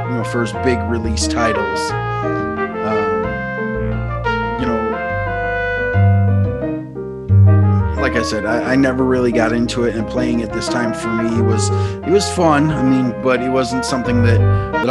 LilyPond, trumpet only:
\new Staff \with { instrumentName = "Trumpet" } { \time 4/4 \key c \minor \tempo 4 = 178 bes'8 c''4 bes'4 r4. | d''8 bes'4 aes'4 g'4 g'8 | a'8 a'4 c''2 r8 | d''8 bes'4 a'4 c''4 b'8~ |
b'2. r4 | r2 g'8 aes'8 bes'8 c''8 | des''8 c''8 bes'8 g'4 r4. | r2. f'8 ees'8 |
e'8 f'8 \tuplet 3/2 { e'8 d'8 g'8 } aes'4 r4 | aes'8 c'8 ees'8 aes'4 r4. | r8 ais'8 c''8 b'4 g'4 bes'8 | }